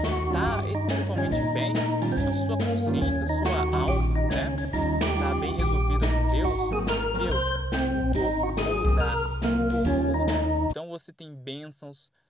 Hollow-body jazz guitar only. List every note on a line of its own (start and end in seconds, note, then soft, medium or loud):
0.29 0.43 D#3 medium
0.29 0.44 G3 medium
0.29 0.44 C#4 medium
0.29 0.44 F4 medium
1.15 1.29 D#3 medium
1.15 1.29 G3 medium
1.15 1.29 C#4 medium
1.15 1.29 F4 medium
2.01 2.15 D#3 medium
2.01 2.15 G3 medium
2.01 2.15 C#4 medium
2.01 2.15 F4 medium
2.86 3.00 D#3 medium
2.86 3.00 G3 medium
2.86 3.00 C#4 medium
2.86 3.00 F4 medium
3.72 4.27 D#3 soft
3.72 4.27 G3 soft
3.72 4.27 C#4 soft
3.72 4.27 F4 soft
4.73 4.97 D#3 soft
4.73 4.98 G3 soft
4.73 4.98 C#4 soft
4.73 4.98 F4 soft
5.14 5.79 D#3 soft
5.14 5.80 G3 soft
5.14 5.80 C#4 soft
5.14 5.80 F4 medium
6.70 6.84 F#3 medium
6.70 6.85 A#3 medium
6.70 6.85 C4 medium
7.14 7.27 F#3 medium
7.14 7.27 A#3 medium
7.14 7.28 C4 medium
8.85 8.98 F#3 medium
8.85 8.98 A#3 medium
8.85 8.99 C4 medium
9.42 9.85 F#3 soft
9.42 9.85 A#3 soft
9.42 9.85 C4 soft
9.84 10.09 D#3 soft
9.84 10.10 G3 medium
9.84 10.10 C#4 medium
9.84 10.10 F4 medium